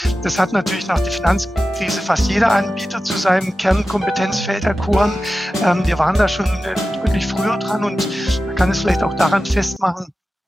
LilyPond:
<<
  \new Staff \with { instrumentName = "Grand piano" } { \time 4/4 \key d \mixolydian \tempo 4 = 98 <f' c''>4. <f' d''>4 <g' e''>4 r8 | <g' d''>2~ <g' d''>8 <b' g''>4. | <a' fis''>4 <fis' d''>4 <fis' d''>4 <g' e''>4 | <g' e''>4. <e' c''>4 <b' g''>4 r8 | }
  \new Staff \with { instrumentName = "Grand piano" } { \clef bass \time 4/4 \key d \mixolydian <bes, d f>2.~ <bes, d f>8 <g, d b>8 | r1 | <d fis a>8 r2. <c e g>8~ | <c e g>2 <c e g>8 r4. | }
  \new Staff \with { instrumentName = "Analog synth pad" } { \time 4/4 \key d \mixolydian r1 | r1 | <d a fis''>2.~ <d a fis''>8 <e c' g'>8~ | <e c' g'>1 | }
  \new DrumStaff \with { instrumentName = "Drums" } \drummode { \time 4/4 <hh bd>8 hh8 <hh sn>8 <hh bd>16 hh16 <hh bd>8 <hh bd>16 hh16 <hh sn>8 <hh bd sn>8 | hh8 hh8 <hh sn>8 hh8 <bd sn>16 sn8 tommh16 toml8 tomfh16 tomfh16 | <cymc bd>8 hh8 <hh sn>8 <hh bd>8 <hh bd>8 <hh bd>16 hh16 <hh sn>8 <hh bd>8 | hh8 hh8 <hh sn>8 <hh bd>8 <hh bd>8 <hh bd>8 <hh sn>8 <hh bd>8 | }
>>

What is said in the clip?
Das hat natürlich nach der Finanzkrise diese fast jeder Anbieter zu seinem Kernkompetenzfeld erkoren. Ähm, wir waren da schon äh, deutlich früher dran und man kann es vielleicht auch daran festmachen,